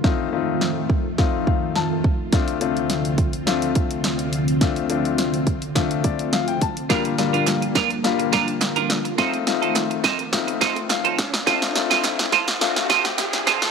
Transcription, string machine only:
0, 0, Header, 1, 2, 480
1, 0, Start_track
1, 0, Tempo, 571429
1, 35, Time_signature, 4, 2, 24, 8
1, 11511, End_track
2, 0, Start_track
2, 0, Title_t, "String machine"
2, 0, Program_c, 0, 50
2, 0, Note_on_c, 0, 65, 82
2, 35, Note_on_c, 0, 41, 79
2, 35, Note_on_c, 0, 51, 72
2, 36, Note_on_c, 0, 57, 72
2, 1936, Note_off_c, 0, 41, 0
2, 1936, Note_off_c, 0, 51, 0
2, 1936, Note_off_c, 0, 57, 0
2, 1953, Note_on_c, 0, 38, 82
2, 1954, Note_on_c, 0, 50, 71
2, 1954, Note_on_c, 0, 60, 74
2, 5761, Note_off_c, 0, 38, 0
2, 5761, Note_off_c, 0, 60, 0
2, 5794, Note_on_c, 0, 58, 76
2, 5795, Note_on_c, 0, 43, 82
2, 7681, Note_off_c, 0, 50, 0
2, 7695, Note_off_c, 0, 58, 0
2, 7696, Note_off_c, 0, 43, 0
2, 7715, Note_on_c, 0, 51, 76
2, 7716, Note_on_c, 0, 41, 83
2, 7716, Note_on_c, 0, 57, 74
2, 9602, Note_off_c, 0, 65, 0
2, 9616, Note_off_c, 0, 41, 0
2, 9616, Note_off_c, 0, 51, 0
2, 9616, Note_off_c, 0, 57, 0
2, 9635, Note_on_c, 0, 38, 82
2, 9636, Note_on_c, 0, 50, 78
2, 9636, Note_on_c, 0, 60, 75
2, 9636, Note_on_c, 0, 65, 88
2, 11511, Note_off_c, 0, 38, 0
2, 11511, Note_off_c, 0, 50, 0
2, 11511, Note_off_c, 0, 60, 0
2, 11511, Note_off_c, 0, 65, 0
2, 11511, End_track
0, 0, End_of_file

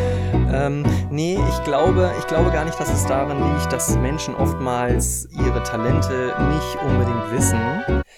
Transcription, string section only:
0, 0, Header, 1, 2, 480
1, 0, Start_track
1, 0, Key_signature, 2, "minor"
1, 0, Tempo, 509338
1, 1275, Time_signature, 4, 2, 24, 8
1, 3667, Tempo, 499168
1, 7651, End_track
2, 0, Start_track
2, 0, Title_t, "String section"
2, 0, Program_c, 0, 48
2, 0, Note_on_c, 0, 59, 72
2, 0, Note_on_c, 0, 63, 68
2, 0, Note_on_c, 0, 66, 79
2, 268, Note_off_c, 0, 59, 0
2, 269, Note_off_c, 0, 63, 0
2, 271, Note_off_c, 0, 66, 0
2, 307, Note_on_c, 0, 63, 68
2, 307, Note_on_c, 0, 66, 79
2, 308, Note_on_c, 0, 59, 72
2, 509, Note_off_c, 0, 59, 0
2, 509, Note_off_c, 0, 63, 0
2, 509, Note_off_c, 0, 66, 0
2, 786, Note_on_c, 0, 59, 73
2, 786, Note_on_c, 0, 63, 63
2, 787, Note_on_c, 0, 66, 77
2, 993, Note_off_c, 0, 59, 0
2, 993, Note_off_c, 0, 63, 0
2, 993, Note_off_c, 0, 66, 0
2, 7651, End_track
0, 0, End_of_file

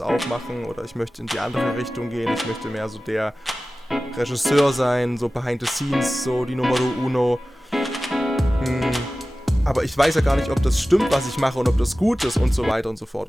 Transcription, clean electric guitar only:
0, 0, Header, 1, 2, 480
1, 0, Start_track
1, 0, Key_signature, 4, "minor"
1, 0, Tempo, 545455
1, 1620, Time_signature, 4, 2, 24, 8
1, 11186, End_track
2, 0, Start_track
2, 0, Title_t, "Clean electric guitar"
2, 0, Program_c, 0, 27
2, 77, Note_on_c, 0, 64, 68
2, 81, Note_on_c, 0, 68, 80
2, 87, Note_on_c, 0, 61, 69
2, 92, Note_on_c, 0, 59, 68
2, 132, Note_off_c, 0, 59, 0
2, 132, Note_off_c, 0, 61, 0
2, 132, Note_off_c, 0, 64, 0
2, 132, Note_off_c, 0, 68, 0
2, 1373, Note_on_c, 0, 73, 83
2, 1378, Note_on_c, 0, 59, 74
2, 1381, Note_on_c, 0, 64, 61
2, 1386, Note_on_c, 0, 61, 57
2, 1496, Note_off_c, 0, 59, 0
2, 1496, Note_off_c, 0, 61, 0
2, 1496, Note_off_c, 0, 64, 0
2, 1496, Note_off_c, 0, 73, 0
2, 1993, Note_on_c, 0, 71, 101
2, 1998, Note_on_c, 0, 59, 89
2, 2003, Note_on_c, 0, 64, 77
2, 2006, Note_on_c, 0, 61, 66
2, 2050, Note_off_c, 0, 59, 0
2, 2050, Note_off_c, 0, 71, 0
2, 2051, Note_off_c, 0, 61, 0
2, 2051, Note_off_c, 0, 64, 0
2, 3437, Note_on_c, 0, 64, 64
2, 3442, Note_on_c, 0, 59, 63
2, 3445, Note_on_c, 0, 68, 67
2, 3452, Note_on_c, 0, 61, 54
2, 3491, Note_off_c, 0, 61, 0
2, 3492, Note_off_c, 0, 59, 0
2, 3492, Note_off_c, 0, 64, 0
2, 3492, Note_off_c, 0, 68, 0
2, 3916, Note_on_c, 0, 64, 70
2, 3920, Note_on_c, 0, 59, 71
2, 3925, Note_on_c, 0, 68, 72
2, 3927, Note_on_c, 0, 61, 67
2, 3971, Note_off_c, 0, 61, 0
2, 3972, Note_off_c, 0, 59, 0
2, 3972, Note_off_c, 0, 64, 0
2, 3972, Note_off_c, 0, 68, 0
2, 5215, Note_on_c, 0, 73, 80
2, 5219, Note_on_c, 0, 59, 74
2, 5225, Note_on_c, 0, 64, 65
2, 5228, Note_on_c, 0, 61, 57
2, 5337, Note_off_c, 0, 59, 0
2, 5337, Note_off_c, 0, 61, 0
2, 5337, Note_off_c, 0, 64, 0
2, 5337, Note_off_c, 0, 73, 0
2, 5838, Note_on_c, 0, 71, 95
2, 5840, Note_on_c, 0, 59, 88
2, 5844, Note_on_c, 0, 64, 75
2, 5847, Note_on_c, 0, 61, 74
2, 5892, Note_off_c, 0, 59, 0
2, 5892, Note_off_c, 0, 61, 0
2, 5892, Note_off_c, 0, 64, 0
2, 5892, Note_off_c, 0, 71, 0
2, 6798, Note_on_c, 0, 64, 71
2, 6802, Note_on_c, 0, 59, 77
2, 6807, Note_on_c, 0, 68, 83
2, 6811, Note_on_c, 0, 61, 67
2, 6883, Note_off_c, 0, 59, 0
2, 6883, Note_off_c, 0, 61, 0
2, 6883, Note_off_c, 0, 64, 0
2, 6883, Note_off_c, 0, 68, 0
2, 7135, Note_on_c, 0, 64, 67
2, 7139, Note_on_c, 0, 59, 73
2, 7145, Note_on_c, 0, 68, 72
2, 7149, Note_on_c, 0, 61, 58
2, 7727, Note_off_c, 0, 61, 0
2, 7727, Note_off_c, 0, 64, 0
2, 7728, Note_off_c, 0, 59, 0
2, 7728, Note_off_c, 0, 68, 0
2, 7759, Note_on_c, 0, 64, 74
2, 7762, Note_on_c, 0, 59, 72
2, 7766, Note_on_c, 0, 68, 74
2, 7770, Note_on_c, 0, 61, 62
2, 7813, Note_off_c, 0, 59, 0
2, 7813, Note_off_c, 0, 61, 0
2, 7813, Note_off_c, 0, 64, 0
2, 7813, Note_off_c, 0, 68, 0
2, 9052, Note_on_c, 0, 73, 80
2, 9057, Note_on_c, 0, 59, 69
2, 9061, Note_on_c, 0, 64, 65
2, 9066, Note_on_c, 0, 61, 59
2, 9175, Note_off_c, 0, 64, 0
2, 9175, Note_off_c, 0, 73, 0
2, 9176, Note_off_c, 0, 59, 0
2, 9176, Note_off_c, 0, 61, 0
2, 9676, Note_on_c, 0, 71, 95
2, 9681, Note_on_c, 0, 59, 81
2, 9685, Note_on_c, 0, 64, 74
2, 9689, Note_on_c, 0, 61, 72
2, 9732, Note_off_c, 0, 59, 0
2, 9732, Note_off_c, 0, 61, 0
2, 9732, Note_off_c, 0, 64, 0
2, 9732, Note_off_c, 0, 71, 0
2, 11114, Note_on_c, 0, 64, 68
2, 11117, Note_on_c, 0, 59, 65
2, 11120, Note_on_c, 0, 68, 66
2, 11127, Note_on_c, 0, 61, 57
2, 11170, Note_off_c, 0, 59, 0
2, 11170, Note_off_c, 0, 64, 0
2, 11170, Note_off_c, 0, 68, 0
2, 11171, Note_off_c, 0, 61, 0
2, 11186, End_track
0, 0, End_of_file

